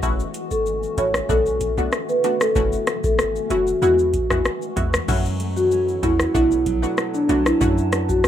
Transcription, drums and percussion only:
0.03 kick, shaker
0.20 shaker
0.34 closed hi-hat, shaker
0.51 shaker
0.66 shaker
0.83 shaker
0.98 kick, closed hi-hat, shaker
1.14 cross-stick, shaker
1.29 kick, shaker
1.46 shaker
1.61 kick, closed hi-hat, shaker
1.78 shaker
1.92 cross-stick, shaker
2.09 shaker
2.24 closed hi-hat, shaker
2.41 cross-stick, shaker
2.56 kick, shaker
2.72 shaker
2.87 cross-stick, closed hi-hat, shaker
3.04 kick, shaker
3.19 cross-stick, shaker
3.36 shaker
3.50 closed hi-hat, shaker
3.67 shaker
3.82 shaker
3.99 shaker
4.14 kick, closed hi-hat, shaker
4.30 kick, cross-stick, shaker
4.45 cross-stick, shaker
4.62 shaker
4.77 kick, closed hi-hat, shaker
4.94 cross-stick, shaker
5.08 kick, crash, shaker
5.25 shaker
5.40 closed hi-hat, shaker
5.57 shaker
5.71 shaker
5.88 shaker
6.03 kick, closed hi-hat, shaker
6.19 cross-stick, shaker
6.35 kick, shaker
6.51 shaker
6.66 kick, closed hi-hat, shaker
6.83 shaker
6.98 cross-stick, shaker
7.14 shaker
7.29 closed hi-hat, shaker
7.46 cross-stick, shaker
7.61 kick, shaker
7.78 shaker
7.92 cross-stick, closed hi-hat, shaker
8.09 kick, shaker
8.24 cross-stick, shaker

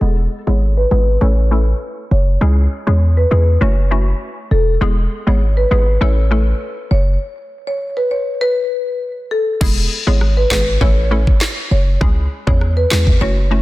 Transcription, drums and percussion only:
9.61 kick, crash
10.21 cross-stick
10.51 kick, snare, clap
10.81 kick
11.27 kick
11.41 snare, clap
12.01 kick
12.47 kick
12.61 cross-stick
12.91 snare, clap
13.07 kick

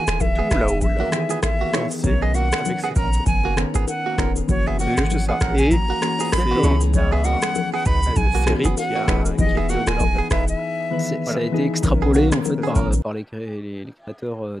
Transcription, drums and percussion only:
0.07 finger snap, cross-stick, shaker
0.20 kick, high bongo, low conga, shaker
0.51 finger snap, kick, cross-stick, shaker
0.68 shaker
0.81 kick, low conga, shaker
0.99 high bongo
1.12 finger snap, cross-stick, shaker
1.29 low bongo, shaker
1.43 finger snap, kick, cross-stick, high bongo, shaker
1.73 finger snap, cross-stick, low bongo, shaker
1.91 high bongo, shaker
2.04 kick, low conga, shaker
2.34 low bongo, shaker
2.52 finger snap, cross-stick, shaker
2.65 high bongo, low conga, shaker
2.96 kick, shaker
3.13 shaker
3.26 kick, low conga, shaker
3.43 high bongo
3.57 finger snap, cross-stick, shaker
3.74 low bongo, shaker
3.88 high bongo, shaker
4.18 finger snap, kick, cross-stick, low bongo, shaker
4.36 high bongo, shaker
4.49 kick, low conga, shaker
4.79 low bongo, shaker
4.97 finger snap, cross-stick, shaker
5.10 high bongo, low conga, shaker
5.41 finger snap, kick, cross-stick, shaker
5.58 shaker
5.71 kick, low conga, shaker
5.88 high bongo
6.02 finger snap, cross-stick, shaker
6.19 low bongo, shaker
6.32 finger snap, kick, cross-stick, high bongo, shaker
6.63 low bongo, shaker
6.81 high bongo, shaker
6.94 kick, low conga, shaker
7.24 low bongo, shaker
7.42 finger snap, cross-stick, shaker
7.55 high bongo, low conga, shaker
7.86 kick, shaker
8.03 shaker
8.16 kick, low conga, shaker
8.33 high bongo
8.47 finger snap, cross-stick, shaker
8.64 low bongo, shaker
8.77 high bongo, shaker
9.08 finger snap, kick, cross-stick, low bongo, shaker
9.26 high bongo, shaker
9.39 kick, low conga, shaker
9.69 low bongo, shaker
9.87 finger snap, cross-stick, shaker
10.00 kick, high bongo, low conga, shaker
10.31 finger snap, kick, cross-stick, shaker
10.48 shaker
11.84 kick, low conga, shaker
12.14 shaker
12.32 finger snap, cross-stick, shaker
12.45 high bongo, low conga, shaker
12.75 kick, shaker
12.93 shaker

